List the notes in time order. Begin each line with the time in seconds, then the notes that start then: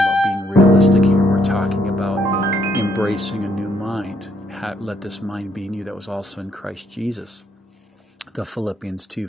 Already playing: C2 G2 D3 A#3 F4 D#5 G5
0.55 C2 G2 D3 A#3 F4 D#5
2.17 G5
2.25 C6
2.33 D#6
2.43 G6
2.53 C7
2.63 D#7
2.75 G7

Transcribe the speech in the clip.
about being realistic here. We're talking about embracing a new mind. Let this mind be in you that was also in Christ Jesus. The Philippians 2